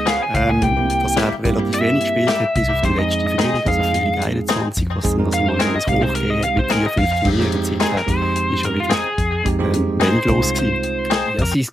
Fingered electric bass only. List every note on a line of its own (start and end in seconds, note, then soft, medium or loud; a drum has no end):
0.00 0.19 C#2 medium
0.35 0.58 C#2 medium
0.62 1.22 C2 medium
1.32 muted fingered electric bass stroke soft
1.45 2.40 G2 medium
2.56 2.79 C2 loud
2.84 3.43 F2 medium
3.53 muted fingered electric bass stroke soft
3.66 4.61 F2 medium
4.77 5.01 F2 medium
5.05 5.65 F2 medium
5.75 muted fingered electric bass stroke soft
5.88 6.82 C2 medium
6.98 7.21 F2 loud
7.25 7.85 F2 medium
7.95 muted fingered electric bass stroke soft
8.08 9.02 F2 medium
9.18 9.42 F2 medium
9.46 10.06 F2 medium
10.15 muted fingered electric bass stroke soft
10.29 11.23 C2 medium
11.38 11.54 F2 medium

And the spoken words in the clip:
ähm, dass er relativ wenig gespielt hat bis auf den letzten Frühling, also Frühling 21, was dann also mal so ein Hoch gegeben hat mit vier, fünf Turnieren und seither ist ja wieder ähm, wenig los gewesen. Ja, sein